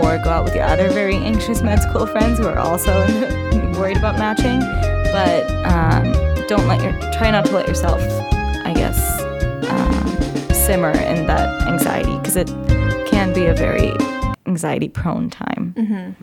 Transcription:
Already playing: qanun C4 D#4 G4
0.02 upright bass G#1, qanun F4, analog synth lead F5, snare, closed hi-hat
0.25 qanun G4, kick, closed hi-hat
0.37 upright bass F1
0.46 qanun G#4, analog synth lead D#5, closed hi-hat
0.67 upright bass F2, qanun G4, analog synth lead C#5, closed hi-hat
0.90 qanun C4, snare, closed hi-hat
1.12 upright bass F1, qanun D#4, closed hi-hat
1.33 upright bass D#2, qanun F4, analog synth lead C5, closed hi-hat
1.55 upright bass F2, qanun G4, closed hi-hat
1.64 analog synth lead G#5
1.75 upright bass F1, qanun G4, analog synth lead F5, kick, closed hi-hat
1.97 qanun D#4, analog synth lead D#5, closed hi-hat
2.19 upright bass C2, qanun F4, analog synth lead D#5, snare, closed hi-hat
2.42 qanun G4, analog synth lead C#5, closed hi-hat
2.54 upright bass F1
2.63 qanun G#4, analog synth lead C5, closed hi-hat
2.84 upright bass F2, qanun G4, analog synth lead C5, closed hi-hat
3.07 qanun C4, snare, closed hi-hat
3.29 upright bass F1, qanun D#4, closed hi-hat
3.51 qanun F4, analog synth lead C#5, kick, closed hi-hat
3.63 upright bass F2
3.73 qanun G4, snare, closed hi-hat
3.84 analog synth lead A#5
3.95 upright bass F1, qanun G4, analog synth lead G#5, kick, closed hi-hat
4.17 qanun D#4, analog synth lead G5, closed hi-hat
4.39 upright bass C2, qanun F4, analog synth lead G5, snare, closed hi-hat
4.60 qanun G4, analog synth lead F5, snare, closed hi-hat
4.73 upright bass F1
4.82 qanun G#4, analog synth lead D#5, closed hi-hat
5.04 upright bass F2, qanun G4, analog synth lead D#5, snare, closed hi-hat
5.26 qanun C4, snare, closed hi-hat
5.48 upright bass F1, qanun D#4, closed hi-hat
5.69 qanun F4, analog synth lead C5, kick, closed hi-hat
5.81 upright bass A#1
5.91 qanun G4, closed hi-hat
6.04 analog synth lead D#5
6.14 upright bass D#2, qanun G4, analog synth lead C#5, kick, closed hi-hat
6.36 qanun D#4, analog synth lead C5, closed hi-hat
6.47 analog synth lead C5
6.58 upright bass A#1, qanun F4, analog synth lead C5, snare, closed hi-hat
6.79 qanun G4, analog synth lead C#5, closed hi-hat
6.91 upright bass D#2
7.01 qanun G#4, analog synth lead F5, closed hi-hat
7.23 upright bass D#3, qanun G4, closed hi-hat
7.34 analog synth lead D#5
7.44 qanun C#4, analog synth lead C5, snare, closed hi-hat
7.67 upright bass D#2, qanun D#4, closed hi-hat
7.88 qanun F4, analog synth lead C#5, kick, closed hi-hat
8.00 upright bass G#2
8.10 qanun G4, closed hi-hat
8.20 analog synth lead G#5
8.31 upright bass C#2, qanun G#4, kick, closed hi-hat
8.54 qanun D#4, closed hi-hat
8.75 upright bass G#1, qanun F4, analog synth lead F5, snare, closed hi-hat
8.97 qanun G4, kick, closed hi-hat
9.09 upright bass C#2
9.18 qanun G#4, analog synth lead C#5, closed hi-hat
9.40 upright bass C#3, qanun F4, closed hi-hat
9.62 qanun C4, analog synth lead C5, snare
9.76 snare
9.84 upright bass C#2, qanun D#4
9.91 snare
10.06 qanun F4, snare
10.18 upright bass C#3, snare
10.28 qanun G4
10.35 snare
10.49 upright bass C#2, qanun F4, analog synth lead C#5, kick, crash
10.72 qanun G#4, closed hi-hat
10.93 upright bass C#2, qanun F4, analog synth lead D#5, snare, closed hi-hat
11.15 qanun C#4, closed hi-hat
11.28 upright bass C#2
11.37 qanun D#4, analog synth lead F5, closed hi-hat
11.59 upright bass C#3, qanun C#4, closed hi-hat
11.81 qanun C4, analog synth lead C#5, snare, closed hi-hat
12.03 upright bass C#3, qanun C4, closed hi-hat
12.25 qanun D#4, closed hi-hat
12.37 upright bass C2
12.47 qanun C#4, closed hi-hat
12.69 upright bass G#1, qanun D#4, analog synth lead C5, kick, closed hi-hat
12.91 qanun G4, closed hi-hat
13.12 upright bass G#1, qanun D#4, analog synth lead C#5, snare, closed hi-hat
13.34 qanun C4, closed hi-hat
13.47 upright bass G#1
13.56 qanun D#4, analog synth lead D#5, closed hi-hat
13.78 upright bass G#2, qanun C#4, closed hi-hat
14.00 qanun C4, analog synth lead C5, snare, closed hi-hat
14.22 upright bass G#2, qanun C4, closed hi-hat

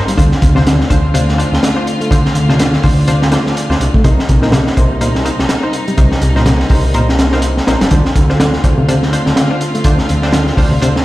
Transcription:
Already playing: string section C3 G3 A#3 D#4
0.07 reed electric piano G3, closed hi-hat
0.17 analog synth bass D2, reed electric piano D3, string section D3 A3 C4 F4, synth stab D4 F4 C5, kick, closed hi-hat
0.32 snare
0.41 analog synth bass D2, reed electric piano D3, kick, closed hi-hat
0.55 reed electric piano C3, synth stab D4 F4 C5, snare
0.66 reed electric piano D3, snare, closed hi-hat
0.81 snare
0.90 analog synth bass D2, reed electric piano D3, synth stab D4 F4 C5, kick, closed hi-hat
1.14 reed electric piano C3, synth stab D4 F4 C5, closed hi-hat
1.29 snare
1.38 synth stab D4 F4 C5, closed hi-hat
1.52 analog synth bass D2, snare
1.63 snare, closed hi-hat
1.76 synth stab D4 F4 C5
1.87 closed hi-hat
2.01 reed electric piano A3, closed hi-hat
2.11 analog synth bass D2, reed electric piano D3, synth stab D4 F4 C5, string section D4, kick, closed hi-hat
2.25 snare
2.35 analog synth bass D2, reed electric piano D3, closed hi-hat
2.49 reed electric piano C3, synth stab D4 F4 C5, snare
2.59 reed electric piano D3, snare, closed hi-hat
2.73 snare
2.83 analog synth bass D2, reed electric piano D3, synth stab D4 F4 C5, kick, open hi-hat
3.08 reed electric piano C3, synth stab D4 F4 C5, closed hi-hat
3.22 snare
3.32 synth stab D4 F4 C5, snare, closed hi-hat
3.46 snare
3.57 closed hi-hat
3.70 analog synth bass D2, synth stab D4 F4 C5, snare
3.80 analog synth bass C2, closed hi-hat
3.94 reed electric piano A3, kick
4.04 analog synth bass C2, reed electric piano C3, string section C3 G3 A#3 D#4, synth stab D#4 A#4 C5, kick, closed hi-hat
4.19 snare
4.28 analog synth bass C2, reed electric piano C3, kick, closed hi-hat
4.42 reed electric piano A#2, synth stab D#4 A#4 C5, snare
4.52 reed electric piano C3, snare, closed hi-hat
4.67 snare
4.77 analog synth bass C2, reed electric piano C3, synth stab D#4 A#4 C5, kick, closed hi-hat
5.01 reed electric piano A#2, synth stab D#4 A#4 C5, closed hi-hat
5.15 snare
5.25 synth stab D#4 A#4 C5, closed hi-hat
5.39 analog synth bass C2, snare
5.49 snare, closed hi-hat
5.63 synth stab D#4 A#4 C5
5.73 closed hi-hat
5.88 reed electric piano G3, closed hi-hat
5.98 analog synth bass C2, reed electric piano C3, string section A#3, synth stab D#4 A#4 C5, kick, closed hi-hat
6.12 snare
6.22 analog synth bass C2, reed electric piano C3, closed hi-hat
6.35 reed electric piano A#2, synth stab D#4 A#4 C5, snare
6.46 reed electric piano C3, snare, closed hi-hat
6.60 snare
6.70 analog synth bass C2, reed electric piano C3, synth stab D#4 A#4 C5, kick, open hi-hat
6.94 reed electric piano A#2, synth stab D#4 A#4 C5, closed hi-hat
7.09 snare
7.19 analog synth bass C2, snare, closed hi-hat
7.32 synth stab D#4 A#4 C5, snare
7.42 closed hi-hat
7.57 snare
7.67 analog synth bass A#1, synth stab D#4 A#4 C5, snare, closed hi-hat
7.81 analog synth bass G1, reed electric piano G3, snare, closed hi-hat
7.91 analog synth bass D2, reed electric piano D3, string section D3 A3 C4 F4, synth stab D4 F4 C5, kick, closed hi-hat
8.05 snare
8.15 analog synth bass D2, reed electric piano D3, kick, closed hi-hat
8.30 synth stab D4 F4 C5, snare
8.39 reed electric piano D3, snare, closed hi-hat
8.53 snare
8.64 analog synth bass D2, reed electric piano D3, synth stab D4 F4 C5, kick, closed hi-hat
8.78 reed electric piano C3
8.88 reed electric piano C3, synth stab D4 F4 C5, closed hi-hat
9.03 snare
9.13 synth stab D4 F4 C5, closed hi-hat
9.26 analog synth bass D2, snare
9.36 snare, closed hi-hat
9.51 synth stab D4 F4 C5
9.61 closed hi-hat
9.74 reed electric piano A3, closed hi-hat
9.84 analog synth bass D2, reed electric piano D3, synth stab D4 F4 C5, kick, closed hi-hat
9.98 snare
10.09 analog synth bass D2, reed electric piano D3, closed hi-hat
10.22 synth stab D4 F4 C5, snare
10.33 reed electric piano D3, snare, closed hi-hat
10.47 snare
10.57 analog synth bass D2, reed electric piano D3, synth stab D4 F4 C5, kick, open hi-hat
10.72 reed electric piano C3
10.82 reed electric piano C3, synth stab D4 F4 C5, closed hi-hat
10.96 snare

